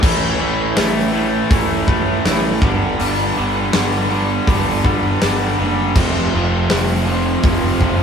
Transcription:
0.01 0.35 A1 loud
0.01 0.37 A2 loud
0.01 0.37 E3 medium
0.01 0.38 A3 loud
0.01 0.38 C#4 loud
0.01 0.39 E4 medium
0.01 kick loud
0.01 crash loud
0.38 0.73 A1 medium
0.38 0.74 A2 medium
0.38 0.75 E3 medium
0.38 0.75 A3 medium
0.38 0.76 C#4 loud
0.38 0.76 E4 loud
0.75 1.41 A1 loud
0.75 1.10 A2 medium
0.75 1.11 E3 medium
0.75 1.12 A3 loud
0.75 1.11 C#4 loud
0.75 1.12 E4 loud
0.75 snare loud
0.75 open hi-hat medium
1.12 1.48 A2 medium
1.12 1.49 E3 loud
1.12 1.50 A3 medium
1.12 1.50 C#4 medium
1.12 1.51 E4 medium
1.49 2.15 A1 loud
1.49 1.86 A2 medium
1.49 1.87 E3 loud
1.49 1.87 A3 loud
1.49 1.87 C#4 loud
1.49 1.87 E4 loud
1.49 kick loud
1.49 open hi-hat medium
1.87 2.23 A2 loud
1.87 2.23 E3 medium
1.87 2.24 A3 loud
1.87 2.24 C#4 medium
1.87 2.25 E4 medium
1.87 kick loud
2.24 2.58 A1 medium
2.24 2.60 A2 loud
2.24 2.60 E3 loud
2.24 2.60 A3 medium
2.24 2.61 C#4 loud
2.24 2.61 E4 loud
2.24 snare loud
2.24 open hi-hat medium
2.61 2.94 G1 loud
2.61 2.97 G2 loud
2.61 2.98 D3 loud
2.61 2.99 G3 loud
2.61 2.99 B3 loud
2.61 3.00 D4 loud
2.61 kick loud
2.98 3.31 G1 loud
2.98 3.35 G2 medium
2.98 3.35 D3 medium
2.98 3.36 G3 loud
2.98 3.36 B3 loud
2.98 3.37 D4 loud
2.98 open hi-hat medium
3.36 3.69 G1 medium
3.36 3.71 G2 medium
3.36 3.71 D3 medium
3.36 3.72 G3 medium
3.36 3.73 B3 loud
3.36 3.73 D4 medium
3.72 4.38 G1 medium
3.72 4.08 G2 medium
3.72 4.09 D3 loud
3.72 4.10 G3 loud
3.72 4.11 B3 loud
3.72 4.11 D4 loud
3.72 snare loud
3.72 open hi-hat medium
4.09 4.45 G2 loud
4.09 4.46 D3 medium
4.09 4.46 G3 medium
4.09 4.46 B3 loud
4.09 4.47 D4 loud
4.46 5.12 G1 loud
4.46 4.82 G2 loud
4.46 4.83 D3 loud
4.46 4.83 G3 loud
4.46 4.84 B3 loud
4.46 4.84 D4 loud
4.46 kick loud
4.46 open hi-hat medium
4.83 5.19 G2 loud
4.83 5.19 D3 loud
4.83 5.20 G3 loud
4.83 5.21 B3 loud
4.83 5.21 D4 loud
4.83 kick medium
5.20 5.54 G1 loud
5.20 5.57 G2 loud
5.20 5.58 D3 loud
5.20 5.58 G3 loud
5.20 5.59 B3 loud
5.20 5.59 D4 loud
5.20 snare loud
5.20 open hi-hat medium
5.59 5.91 F#1 loud
5.59 5.94 G2 loud
5.59 5.94 D3 loud
5.59 5.94 G3 loud
5.59 5.95 B3 medium
5.59 5.95 D4 loud
5.96 6.28 F1 loud
5.96 6.33 F2 medium
5.96 6.34 C3 medium
5.96 6.34 F3 loud
5.96 6.35 A3 loud
5.96 6.35 C4 loud
5.96 kick loud
5.96 crash loud
6.14 snare soft
6.34 6.66 F1 medium
6.34 6.70 F2 medium
6.34 6.70 C3 loud
6.34 6.71 F3 medium
6.34 6.71 A3 medium
6.34 6.72 C4 loud
6.70 7.35 F1 medium
6.70 7.06 F2 loud
6.70 7.06 C3 loud
6.70 7.07 F3 loud
6.70 7.07 A3 loud
6.70 7.07 C4 loud
6.70 snare loud
6.70 open hi-hat medium
7.07 7.42 F2 medium
7.07 7.43 C3 medium
7.07 7.44 F3 medium
7.07 7.45 A3 medium
7.07 7.44 C4 loud
7.43 8.02 F1 loud
7.43 7.81 F2 loud
7.43 7.81 C3 loud
7.43 7.82 F3 loud
7.43 7.82 A3 loud
7.43 7.82 C4 loud
7.43 kick loud
7.43 open hi-hat medium
7.81 8.02 F2 medium
7.81 8.02 C3 medium
7.81 8.02 F3 loud
7.81 8.02 A3 loud
7.81 8.02 C4 loud
7.81 kick medium

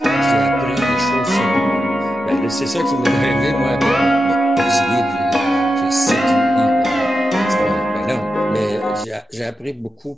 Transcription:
0.03 1.02 C#2 medium
0.03 0.57 C#4 medium
0.03 0.52 C#4 medium
0.03 0.51 F4 medium
0.03 0.52 G#4 medium
0.03 0.51 B4 medium
0.03 0.77 C#5 medium
0.03 0.63 F5 loud
0.52 0.79 C#4 soft
0.52 0.80 F4 soft
0.52 0.80 B4 soft
0.57 0.76 B3 medium
0.63 0.82 D#5 loud
0.77 1.23 B3 medium
0.77 1.28 C#4 medium
0.77 1.28 F4 medium
0.77 1.27 G#4 medium
0.81 1.28 B4 medium
0.81 1.26 B4 medium
0.81 1.30 D#5 medium
1.27 2.74 G#3 medium
1.27 1.54 C#4 soft
1.27 1.54 F4 soft
1.31 2.76 A#4 medium
1.31 2.76 C#5 medium
1.54 2.53 G#1 medium
1.54 2.29 C#4 medium
1.54 2.30 F4 medium
1.54 2.29 G#4 medium
2.30 2.78 C#4 medium
2.30 2.78 F4 medium
2.30 2.78 G#4 medium
2.77 3.04 C#4 soft
2.77 3.05 F4 soft
2.77 3.05 B4 medium
3.05 4.04 C#2 medium
3.05 3.77 G#3 medium
3.05 3.54 C#4 medium
3.05 3.53 F4 medium
3.05 3.53 G#4 medium
3.05 3.78 G#4 medium
3.05 3.52 B4 medium
3.05 3.78 C#5 medium
3.53 3.79 C#4 soft
3.53 3.80 F4 soft
3.53 3.80 B4 soft
3.80 4.29 C#4 medium
3.80 4.53 C#4 medium
3.80 4.29 F4 medium
3.80 4.29 G#4 medium
3.80 4.28 B4 medium
3.80 4.53 C#5 medium
3.80 4.58 F5 loud
4.29 4.56 C#4 soft
4.29 4.56 F4 soft
4.29 4.57 B4 soft
4.56 5.55 G#1 medium
4.56 5.31 C#4 medium
4.56 5.28 F4 medium
4.56 5.31 F4 medium
4.56 5.31 G#4 medium
4.56 5.32 B4 medium
4.56 5.30 F5 medium
4.56 5.36 G#5 medium
5.31 6.07 C#4 medium
5.31 6.04 C#4 medium
5.31 6.07 G#4 medium
5.31 6.07 B4 medium
5.31 6.05 C#5 medium
5.35 6.05 F#5 medium
6.06 7.05 G#1 medium
6.06 6.80 C4 medium
6.06 6.55 D#4 medium
6.06 6.55 F#4 medium
6.06 6.55 G#4 medium
6.06 6.54 C5 medium
6.11 6.81 C5 medium
6.11 6.86 F5 loud
6.55 6.82 D#4 soft
6.55 6.83 F#4 soft
6.55 6.83 C5 soft
6.83 7.02 C#4 medium
6.83 7.31 D#4 medium
6.83 7.31 F#4 medium
6.83 7.31 G#4 medium
6.83 7.30 C5 medium
6.83 7.29 C5 medium
6.83 7.04 E5 medium
7.02 7.28 C4 medium
7.02 7.34 D#5 medium
7.31 8.78 G#3 medium
7.31 7.57 D#4 soft
7.31 7.58 F#4 soft
7.31 8.80 G#4 medium
7.31 7.59 C5 soft
7.31 8.79 C5 medium
7.58 8.57 D#2 medium
7.58 8.33 D#4 medium
7.58 8.34 F#4 medium
7.58 8.33 G#4 medium
7.58 8.35 C5 medium
8.34 8.82 D#4 medium
8.34 8.81 F#4 medium
8.34 8.82 G#4 medium
8.34 8.80 C5 medium
8.81 9.04 D#4 soft
8.81 9.04 F#4 medium
8.81 9.04 C5 medium

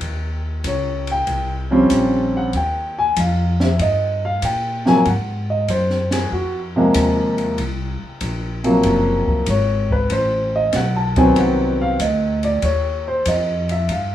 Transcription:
0.01 0.63 D#2 medium
0.01 kick soft
0.01 ride medium
0.64 1.25 C#2 medium
0.64 1.08 C#5 medium
0.64 kick soft
0.64 hi-hat pedal medium
0.64 ride medium
1.07 ride soft
1.12 1.88 G5 medium
1.27 1.88 C2 medium
1.27 kick soft
1.27 ride medium
1.71 2.50 F3 medium
1.71 2.50 G3 medium
1.71 2.50 C4 medium
1.71 2.50 C#4 medium
1.90 2.52 A#1 medium
1.90 kick soft
1.90 hi-hat pedal medium
1.90 ride medium
2.37 2.55 F#5 medium
2.53 3.15 D#2 medium
2.53 2.97 G5 medium
2.53 kick soft
2.53 ride soft
2.99 3.17 G#5 medium
3.16 3.78 F2 medium
3.16 3.61 F5 medium
3.16 kick soft
3.16 hi-hat pedal medium
3.16 ride medium
3.60 3.80 E5 medium
3.60 snare medium
3.79 4.41 G2 medium
3.79 4.23 D#5 medium
3.79 kick soft
3.79 ride medium
4.25 4.43 F5 medium
4.42 5.04 A#2 medium
4.42 4.86 G5 medium
4.42 kick soft
4.42 hi-hat pedal medium
4.42 ride medium
4.85 5.04 C3 medium
4.85 5.04 F3 medium
4.85 5.04 F#3 medium
4.85 5.04 A#3 medium
4.85 5.06 G#5 medium
4.85 snare soft
5.05 5.67 G#2 medium
5.05 5.49 F#5 medium
5.05 kick soft
5.05 ride soft
5.50 5.69 D#5 medium
5.68 6.30 F#2 medium
5.68 6.12 C5 medium
5.68 kick soft
5.68 hi-hat pedal medium
5.68 ride medium
5.90 snare soft
6.11 6.32 G#4 medium
6.11 snare soft
6.11 ride medium
6.32 6.93 F2 medium
6.32 6.59 F#4 medium
6.32 kick soft
6.76 7.55 C3 medium
6.76 7.55 F3 medium
6.76 7.55 G#3 medium
6.76 7.55 A#3 medium
6.94 7.56 D#2 medium
6.94 kick soft
6.94 hi-hat pedal medium
6.94 ride medium
7.38 ride soft
7.58 7.98 C2 medium
7.58 kick soft
7.58 ride medium
8.02 muted upright bass stroke soft
8.21 8.82 A#1 medium
8.21 kick soft
8.21 hi-hat pedal soft
8.21 ride medium
8.64 9.43 C3 medium
8.64 9.43 F3 medium
8.64 9.44 F#3 medium
8.64 9.44 A#3 medium
8.64 ride soft
8.83 9.25 F#1 medium
8.83 kick soft
8.83 ride medium
9.27 muted upright bass stroke soft
9.27 kick soft
9.46 10.09 G#1 medium
9.46 9.91 C#5 medium
9.46 kick soft
9.46 hi-hat pedal soft
9.46 ride medium
9.91 10.11 B4 medium
9.91 kick medium
10.10 10.72 A1 medium
10.10 10.54 C5 medium
10.10 kick soft
10.10 ride medium
10.56 10.74 D#5 medium
10.73 11.35 B1 medium
10.73 10.95 F#5 medium
10.73 kick soft
10.73 snare soft
10.73 hi-hat pedal medium
10.73 ride medium
10.96 11.16 A5 medium
11.16 11.96 D#3 medium
11.16 11.96 F#3 medium
11.16 11.96 B3 medium
11.16 11.96 C4 medium
11.16 11.38 G#5 medium
11.16 kick medium
11.16 ride soft
11.36 11.98 C2 medium
11.36 11.81 F#5 medium
11.36 ride medium
11.81 12.00 F5 medium
12.00 12.61 D2 medium
12.00 12.43 D#5 medium
12.00 kick soft
12.00 hi-hat pedal medium
12.00 ride medium
12.43 12.63 D5 medium
12.43 ride soft
12.62 13.24 D#2 medium
12.62 13.06 C#5 medium
12.62 kick soft
12.62 ride medium
13.08 13.26 C5 medium
13.26 13.87 F2 medium
13.26 13.70 D#5 medium
13.26 kick soft
13.26 hi-hat pedal medium
13.26 ride medium
13.69 13.90 E5 medium
13.69 ride soft
13.89 14.14 G2 medium
13.89 14.14 F5 medium
13.89 kick soft
13.89 ride medium

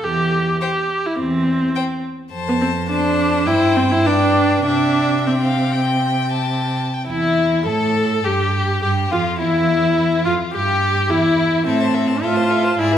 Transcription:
0.03 0.53 E2 soft
0.03 0.61 G4 medium
0.61 1.08 G4 soft
0.61 0.69 C5 soft
0.61 0.70 G5 soft
1.06 1.19 E4 medium
1.20 1.67 E2 soft
1.20 2.03 C4 medium
1.76 1.85 C5 soft
1.76 1.84 G5 soft
2.33 3.48 F2 soft
2.33 2.86 C5 soft
2.33 2.86 A5 soft
2.48 2.54 B3 medium
2.61 2.69 C4 soft
2.89 3.49 D4 medium
2.89 3.46 C5 soft
2.89 3.48 A5 soft
3.46 4.65 G2 soft
3.46 3.78 E4 medium
3.46 4.07 C5 soft
3.46 4.04 G5 soft
3.77 3.93 C4 medium
3.92 4.08 E4 medium
4.05 4.65 D4 medium
4.05 4.65 B4 soft
4.05 4.64 G5 soft
4.66 6.84 C3 soft
4.66 5.29 D4 medium
4.66 5.26 E5 soft
4.66 5.25 G5 soft
5.25 6.78 C4 soft
5.25 5.33 E5 soft
5.25 6.84 G5 soft
5.42 5.74 F5 soft
5.72 6.32 G5 soft
6.33 6.96 A5 soft
6.94 7.07 G5 soft
7.07 7.69 E2 soft
7.07 7.68 E4 soft
7.07 7.63 E4 medium
7.07 7.64 E4 soft
7.66 8.24 A2 medium
7.66 8.25 A4 medium
7.66 8.26 A4 medium
7.66 8.26 A4 soft
8.24 8.82 G2 soft
8.24 8.82 G4 soft
8.24 8.81 G4 soft
8.24 8.82 G4 soft
8.82 9.11 G2 medium
8.82 9.12 G4 soft
8.82 8.90 G4 soft
8.82 8.91 G4 medium
9.11 9.42 F2 soft
9.11 9.39 F4 medium
9.11 9.39 F4 soft
9.11 9.20 F4 soft
9.40 10.25 E2 soft
9.40 10.27 E4 soft
9.40 10.24 E4 medium
9.40 10.24 E4 soft
10.25 10.34 F2 soft
10.25 10.33 F4 medium
10.25 10.54 F4 soft
10.25 10.34 F4 soft
10.54 11.11 G2 soft
10.54 11.12 G4 medium
10.54 11.09 G4 medium
11.10 11.66 E2 soft
11.10 11.66 E4 soft
11.10 11.67 E4 medium
11.66 12.16 A2 soft
11.66 12.25 C4 medium
11.66 11.83 A4 soft
11.66 11.82 E5 soft
11.80 11.96 C5 soft
11.80 11.96 A5 soft
11.95 12.10 A4 soft
11.95 12.09 E5 soft
12.07 12.22 C5 soft
12.07 12.21 A5 soft
12.21 12.72 A2 soft
12.21 12.81 F4 medium
12.21 12.38 A4 soft
12.21 12.37 E5 soft
12.36 12.51 C5 soft
12.36 12.52 A5 soft
12.50 12.66 A4 soft
12.50 12.66 E5 soft
12.64 12.78 C5 soft
12.64 12.78 A5 soft
12.78 12.97 G#2 soft
12.78 12.97 E4 soft
12.78 12.94 G#4 soft
12.78 12.93 D5 soft
12.91 12.97 B4 soft
12.91 12.97 E5 soft

